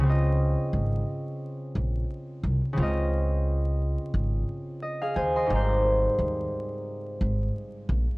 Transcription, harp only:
0.00 C#3 C4
0.06 F4 D#5
2.73 C#3 C4
2.79 F4 D#5
4.82 D#5
5.02 G#4 F5
5.16 C5 G#5
5.36 D#5 C6
5.46 G#2 G3
5.53 A#4 C5

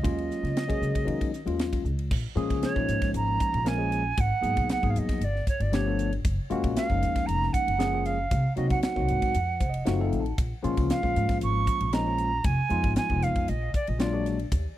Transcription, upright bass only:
0.05 D#2
0.43 C#3
0.81 C#3
1.07 D#3
1.46 D#2
1.84 C#2
2.11 A#1
2.36 A#2
2.50 C#2
2.76 A#1
2.88 G#2
3.14 G#1
3.40 muted upright bass stroke
3.53 A#1
4.18 G#1
4.43 G#2
4.57 B1
4.83 G#1
4.95 F2
5.21 G1
5.47 muted upright bass stroke
5.60 G1
6.25 F#1
6.51 F#2
6.64 A#1
6.90 F#1
7.02 D#2
7.28 F1
7.67 F#1
8.31 C2
8.57 C3
8.71 D#2
8.96 C2
9.10 G#2
9.35 F2
9.61 F1
9.87 F#1
10.12 A1
10.38 A#1
10.64 A#2
10.77 C#2
11.03 A#1
11.17 G#2
11.42 G#1
11.67 muted upright bass stroke
11.81 A#1
12.45 F1
12.71 F2
12.84 G#1
13.10 F1
13.22 F2
13.49 A#1
13.74 muted upright bass stroke
13.88 A#1
14.52 D#2

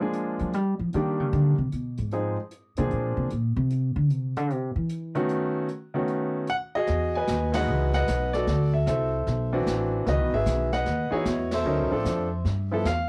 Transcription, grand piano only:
0.00 F3 G#3 A#3 D4 G#4
0.94 D#3 G3 A#3 D4 G4
2.13 F3 G#3 C4 D#4 G#4
2.78 F3 A#3 C4 D4 G#4
5.15 D#3 A3 B3 C#4 F#4
5.94 D#3 A3 B3 C#4 F#4
6.50 F#5
6.75 F#4 G#4 D#5
7.15 B4 D#5 G#5
7.52 E3 G#3 D#4 F#4 D#5 F#5
7.56 B4
7.94 B4 D#5 F#5
8.33 F#4 A4 D5
8.74 E5
8.88 A4 C5 E5
9.53 E3 C4 D4 F#4
10.05 D#3 E3 B3 F#4 B4 D#5
10.34 G#4 B4 E5
10.73 B4 D#5 F#5
11.11 E3 B3 D#4 E4 F#4 G#4 C#5
11.53 A4 C5 E5
11.66 F#3 C#4 D#4 A#4
11.91 F3 C4 D4 A4
12.71 F3 B3 E4 A4
12.86 F5

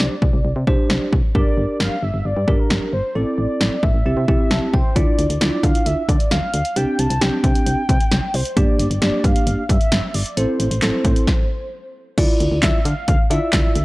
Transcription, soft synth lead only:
Already playing: D5
1.35 D5
1.80 F5
2.03 E5
2.25 D5
2.59 A#4
2.93 C5
3.16 D5
3.83 E5
4.74 C5
4.96 D5
5.41 D5
5.64 F5
5.86 E5
6.09 D5
6.31 F5
6.54 F5
6.76 G5
6.99 A5
7.21 G5
8.34 C5
8.57 D5
9.02 D5
9.24 F5
9.70 E5
10.15 D5
10.37 C5
12.63 E5
12.86 F5
13.08 F5
13.30 E5

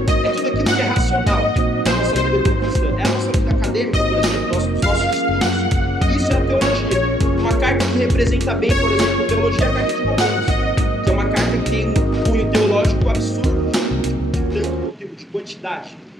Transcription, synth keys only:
0.08 D#5
0.68 F#5
1.27 D#5
1.87 C5
2.17 C5
3.94 D#5
4.83 F5
5.41 F#5
6.01 D#5
6.61 C#5
6.91 C#5
8.71 C#5
9.61 D#5
10.20 F#5
10.50 D#5

